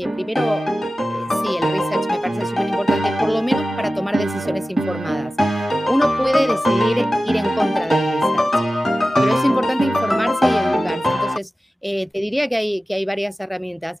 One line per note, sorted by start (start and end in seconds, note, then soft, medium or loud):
0.00 0.33 A#4 medium
0.00 0.32 F5 medium
0.05 0.22 G#3 medium
0.05 0.23 A#3 medium
0.05 0.23 D4 medium
0.36 0.63 D#3 loud
0.36 0.66 G4 medium
0.36 0.66 D#5 medium
0.36 0.61 G5 loud
0.66 0.84 G3 medium
0.66 0.85 A#3 medium
0.66 0.85 D#4 medium
0.66 0.83 G#4 medium
0.66 0.83 G#5 loud
0.82 0.98 A#4 medium
0.82 0.99 A#5 loud
0.98 1.26 A#2 medium
0.98 1.29 C5 medium
0.98 1.24 C6 loud
1.30 1.48 G3 medium
1.30 1.48 A#3 medium
1.30 1.49 D#4 medium
1.30 1.46 D5 medium
1.30 1.46 D6 loud
1.46 1.62 C5 medium
1.46 1.62 C6 loud
1.62 1.89 D#3 loud
1.62 1.78 A#4 medium
1.62 1.78 A#5 loud
1.78 1.94 C5 medium
1.78 1.94 C6 loud
1.94 2.11 G3 medium
1.94 2.12 A#3 medium
1.94 2.12 D#4 medium
1.94 2.09 A#4 medium
1.94 2.10 A#5 loud
2.09 2.39 G#4 medium
2.09 2.35 G#5 loud
2.25 2.52 A#2 medium
2.41 2.56 A#4 medium
2.41 2.57 A#5 medium
2.56 2.74 G3 medium
2.56 2.75 A#3 medium
2.56 2.75 D#4 medium
2.56 2.72 G4 medium
2.56 2.72 G5 loud
2.73 2.87 A#4 medium
2.73 2.86 A#5 loud
2.88 3.15 G2 loud
2.88 3.03 A#4 loud
2.88 3.04 A#5 loud
3.04 3.19 G4 medium
3.04 3.20 G5 loud
3.19 3.37 D#3 medium
3.19 3.37 A#3 medium
3.19 3.38 D#4 medium
3.19 3.49 G#4 medium
3.19 3.49 G#5 loud
3.51 3.78 G2 medium
3.51 5.36 A#4 medium
3.51 5.36 G5 medium
3.51 5.02 A#5 loud
3.83 4.00 D#3 medium
3.83 4.01 A#3 medium
3.83 4.01 D#4 medium
4.14 4.41 G2 loud
4.45 4.63 D#3 medium
4.45 4.63 A#3 medium
4.45 4.63 D#4 medium
4.77 5.03 G2 loud
5.08 5.25 D#3 medium
5.08 5.26 A#3 medium
5.08 5.26 D#4 medium
5.38 5.66 G#2 loud
5.38 5.69 G#4 loud
5.38 5.69 D#5 medium
5.38 5.69 G#5 loud
5.70 5.88 D#3 medium
5.70 5.88 C4 medium
5.70 5.89 D#4 medium
5.70 5.86 A#4 medium
5.70 5.86 A#5 loud
5.86 6.02 C5 medium
5.86 6.02 C6 loud
6.02 6.29 D#2 medium
6.02 6.32 D5 medium
6.02 6.32 D6 loud
6.33 6.51 D#3 medium
6.33 6.51 C4 medium
6.33 6.52 D#4 medium
6.33 6.49 D#5 loud
6.33 6.49 D#6 loud
6.49 6.65 D5 medium
6.49 6.65 D6 loud
6.65 6.92 A#2 loud
6.65 6.80 C5 loud
6.65 6.81 C6 loud
6.81 7.10 A#4 medium
6.81 7.06 A#5 loud
6.97 7.14 G#3 medium
6.97 7.15 A#3 medium
6.97 7.15 D4 medium
7.12 7.42 G#4 medium
7.12 7.42 G#5 loud
7.28 7.55 F2 loud
7.44 7.59 A#4 medium
7.44 7.60 A#5 loud
7.60 7.78 G#3 medium
7.60 7.78 A#3 medium
7.60 7.78 D4 medium
7.60 7.75 G4 medium
7.60 7.75 G5 loud
7.76 7.91 A4 medium
7.76 7.91 A5 loud
7.90 8.18 D#3 loud
7.90 8.20 A#4 loud
7.90 8.20 G5 loud
7.90 8.20 A#5 loud
8.22 8.40 G3 medium
8.22 8.40 A#3 medium
8.22 8.40 D#4 medium
8.22 8.37 C5 medium
8.22 8.38 C6 loud
8.38 8.53 D5 loud
8.38 8.54 D6 loud
8.53 8.80 A#2 loud
8.53 8.83 D#5 medium
8.53 8.83 A#5 loud
8.53 8.78 D#6 loud
8.85 9.03 G3 medium
8.85 9.03 A#3 medium
8.85 9.03 D#4 medium
8.85 9.00 F5 loud
8.85 9.01 F6 loud
9.00 9.16 D#5 medium
9.00 9.16 D#6 loud
9.15 9.43 C3 loud
9.15 9.31 D5 loud
9.15 9.32 D6 loud
9.31 9.62 C5 loud
9.31 9.57 C6 loud
9.48 9.65 G3 medium
9.48 9.65 A#3 medium
9.48 9.66 E4 medium
9.63 9.93 A#4 medium
9.63 9.93 A#5 loud
9.79 10.06 G2 loud
9.95 10.10 D5 medium
9.95 10.11 D6 loud
10.10 10.28 G3 medium
10.10 10.29 A#3 medium
10.10 10.29 E4 medium
10.10 10.26 E5 medium
10.10 10.26 E6 loud
10.27 10.42 C5 medium
10.27 10.43 C6 loud
10.42 10.69 F2 loud
10.42 10.72 G4 loud
10.42 10.72 D#5 loud
10.42 10.72 G5 loud
10.73 10.91 F3 medium
10.73 10.91 A3 medium
10.73 10.92 D#4 medium
10.73 10.89 A4 medium
10.73 10.89 A5 loud
10.89 11.04 A#4 medium
10.89 11.05 A#5 loud
11.05 11.32 C2 loud
11.05 11.35 C5 medium
11.05 11.35 A5 medium
11.05 11.35 C6 loud